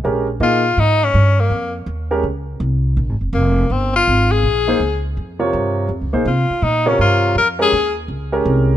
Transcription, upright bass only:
X:1
M:4/4
L:1/8
Q:"Swing" 1/4=164
K:Bbdor
V:1 name="Upright bass" clef=bass
B,,,2 B,,2 A,,2 G,,2 | F,,2 E,,2 D,,2 C,,2 | (3B,,, A,,, F,,, F,,,2 G,,,2 A,,,2 | B,,,2 D,,2 F,,2 G,,2 |
(3F,, D,, B,,, C, z B,,2 G,,2 | F,,2 E,,2 D,,2 C,,2 |]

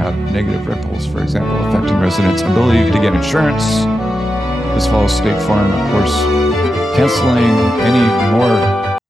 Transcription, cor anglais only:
X:1
M:6/8
L:1/8
Q:3/8=94
K:D
V:1 name="Cor anglais"
z6 | A,2 D E2 F | E D C A,3 | d6 |
c3 d3 | [K:Ddor] d6 | d3 d3 |]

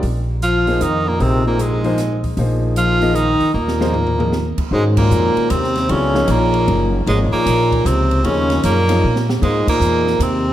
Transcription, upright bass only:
X:1
M:3/4
L:1/8
Q:"Swing" 1/4=153
K:Ablyd
V:1 name="Upright bass" clef=bass
B,,,4 F,,2 | B,,,6 | B,,,4- B,,, z | E,,4- E,, z |
[K:Abmix] A,,2 F,, z E,,2 | D,,2 B,,,2 G,,,2 | A,,, z B,,,2 D,,2 | E,,2 G,,2 B,,2 |
A,, z _F,,2 E,,2 |]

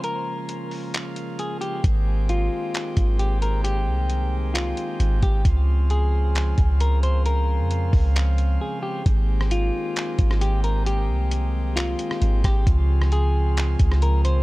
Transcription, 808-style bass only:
X:1
M:4/4
L:1/16
Q:1/4=133
K:Ab
V:1 name="808-style bass" clef=bass
z16 | A,,,6 z4 A,,,6- | A,,,2 C,,8 z2 A,,,2 A,,,2 | D,,8- D,,2 D,,6- |
D,,3 F,,3 D,,6 z4 | A,,,6 z4 A,,,6- | A,,,2 C,,8 z2 A,,,2 A,,,2 | D,,8- D,,2 D,,6 |]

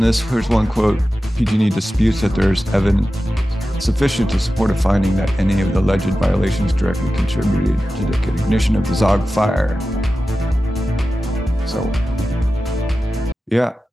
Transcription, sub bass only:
X:1
M:4/4
L:1/16
Q:1/4=126
K:Am
V:1 name="Sub bass" clef=bass
A,,, z2 G,,,2 z A,,,2 z2 A,,,2 z4 | A,,, z2 G,,,2 z A,,,2 z2 A,,,2 z A,,,2 z | A,,, z2 G,,,2 z A,,,2 z2 A,,,2 z A,,,2 z | A,,, z2 G,,,2 z A,,,2 z2 A,,,2 z A,,,2 z |
A,,, z2 G,,,2 z A,,,2 z2 A,,,2 z A,,, z2 | A,,, z2 G,,,2 z A,,,2 z2 A,,,2 z A,,,2 z | A,,, z2 G,,,2 z A,,,2 z2 A,,,2 z A,,,2 z |]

